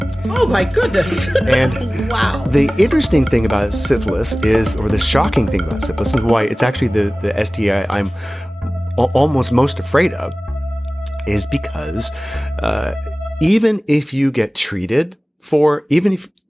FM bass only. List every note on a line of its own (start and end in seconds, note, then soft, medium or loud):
0.00 1.15 F#2 medium
1.18 3.01 F#2 medium
3.04 4.87 D2 medium
4.90 6.29 D2 medium
6.76 8.59 F2 medium
8.62 10.45 F2 medium
10.48 12.31 C#2 medium
12.34 13.47 C#2 medium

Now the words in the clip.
Oh my goodness. And wow. the interesting thing about syphilis is, or the shocking thing about syphilis is why it's actually the, the STI I'm al- almost most afraid of is because, uh, even if you get treated for, even if